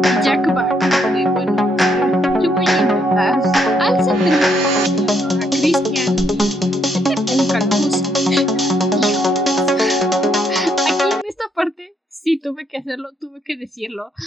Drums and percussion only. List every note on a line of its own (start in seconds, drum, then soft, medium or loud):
0.05 clap loud
0.82 clap soft
0.92 clap loud
1.80 clap loud
2.67 clap loud
3.55 clap loud
4.32 clap soft
4.43 clap loud
4.86 closed hi-hat medium
4.98 closed hi-hat medium
5.08 open hi-hat loud
5.20 closed hi-hat medium
5.30 closed hi-hat medium
5.41 closed hi-hat medium
5.52 open hi-hat loud
5.63 open hi-hat medium
5.74 closed hi-hat medium
5.85 closed hi-hat medium
5.96 open hi-hat loud
6.07 closed hi-hat medium
6.18 closed hi-hat medium
6.29 closed hi-hat medium
6.40 open hi-hat loud
6.51 closed hi-hat medium
6.62 closed hi-hat medium
6.73 closed hi-hat medium
6.84 open hi-hat loud
6.95 closed hi-hat medium
7.05 closed hi-hat medium
7.17 closed hi-hat medium
7.27 open hi-hat loud
7.39 open hi-hat medium
7.49 closed hi-hat medium
7.61 closed hi-hat medium
7.71 open hi-hat loud
7.83 closed hi-hat medium
7.93 closed hi-hat medium
8.04 closed hi-hat medium
8.15 open hi-hat loud
8.26 closed hi-hat medium
8.37 closed hi-hat medium
8.48 closed hi-hat medium
8.59 open hi-hat loud
8.70 closed hi-hat medium
8.81 closed hi-hat medium
8.92 closed hi-hat medium
9.03 open hi-hat loud
9.14 open hi-hat medium
9.24 closed hi-hat medium
9.36 closed hi-hat medium
9.46 open hi-hat loud
9.58 closed hi-hat medium
9.68 closed hi-hat medium
9.79 closed hi-hat medium
9.90 open hi-hat loud
10.01 closed hi-hat medium
10.12 closed hi-hat medium
10.23 closed hi-hat soft
10.34 open hi-hat loud
10.45 closed hi-hat medium
10.56 closed hi-hat medium
10.67 closed hi-hat medium
10.78 open hi-hat loud
10.89 open hi-hat medium
10.99 closed hi-hat medium
11.11 closed hi-hat medium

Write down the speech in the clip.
Y Jack va como de, bueno, yo voy a intentar. Alsen termina encarcelando a Christian en un calabozo. Híjole, pues. Aquí en esta parte sí tuve que hacerlo, tuve que decirlo.